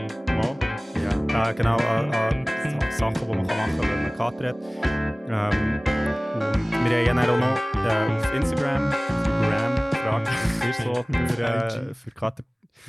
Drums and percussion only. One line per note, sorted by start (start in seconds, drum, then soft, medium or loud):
0.09 closed hi-hat medium
0.28 kick medium
0.43 snare loud
0.43 closed hi-hat loud
0.61 kick medium
0.78 open hi-hat medium
0.96 snare soft
1.11 kick loud
1.11 closed hi-hat loud
1.29 snare soft
1.45 closed hi-hat medium
1.63 kick medium
1.78 snare loud
1.78 closed hi-hat medium
2.13 closed hi-hat medium
2.31 kick medium
2.47 closed hi-hat medium
2.81 kick medium
2.81 closed hi-hat medium
2.99 kick medium
3.15 snare loud
3.15 closed hi-hat loud
3.49 open hi-hat medium
3.68 snare soft
3.83 kick loud
3.83 snare loud
3.83 crash medium
4.85 kick loud
4.85 snare loud
5.52 kick loud
5.52 snare loud
5.86 kick loud
5.86 snare loud
5.86 crash medium
6.54 kick loud
6.54 crash loud
6.73 snare soft
6.88 closed hi-hat medium
7.06 kick loud
7.22 snare loud
7.22 closed hi-hat medium
7.56 closed hi-hat medium
7.74 kick medium
7.90 closed hi-hat medium
8.23 kick loud
8.23 closed hi-hat medium
8.42 kick medium
8.57 snare loud
8.57 closed hi-hat loud
8.91 open hi-hat medium
9.09 snare soft
9.24 kick loud
9.24 closed hi-hat medium
9.43 snare soft
9.58 closed hi-hat medium
9.77 kick loud
9.92 snare loud
9.92 closed hi-hat medium
10.25 closed hi-hat medium
10.45 kick medium
10.61 closed hi-hat medium
10.94 closed hi-hat medium
11.13 kick medium
11.29 snare loud
11.29 closed hi-hat loud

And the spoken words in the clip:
Mal. Ja. Äh, genau, an, an Sa- Sachen, die man kann machen kann, wenn man Kater hat. Ähm, und wir haben ja dann auch noch äh, auf Instagram, auf dem Gram gefragt, was ihr so für, äh, für Kater,